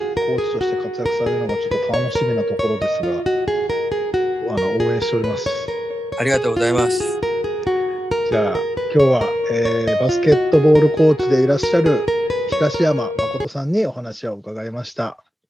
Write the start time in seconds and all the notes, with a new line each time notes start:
Already playing: G#4
0.17 A#4
0.38 G#4
0.61 F#4
1.06 A#4
1.26 G#4
1.49 A#4
1.71 B4
1.94 C#5
2.15 A#4
2.59 C#5
2.82 D#5
3.03 F4
3.26 F#4
3.48 G#4
3.70 A#4
3.92 G#4
4.14 F#4
4.57 A#4
4.80 G#4
5.02 A#4
5.24 B4
5.46 C#5
5.68 A#4
6.12 C#5
6.34 G#4
6.57 F4
6.78 F#4
7.00 G#4
7.23 A#4
7.44 G#4
7.67 F#4
8.11 A#4
8.32 G#4
8.55 A#4
8.77 B4
9.00 C#5
9.21 A#4
9.65 C#5
9.87 D#5
10.09 F4
10.32 F#4
10.53 G#4
10.75 A#4
10.97 G#4
11.19 F#4
11.63 A#4
11.86 G#4
12.08 A#4
12.30 B4
12.52 C#5
12.74 A#4
13.19 C#5
13.40 G#4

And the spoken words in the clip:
コーチとして活躍されるのがちょっと楽しみなところですが、あの応援しております。ありがとうございます。じゃあ、今日は、えー、バスケットボールコーチでいらっしゃる東山誠さんにお話を伺いました。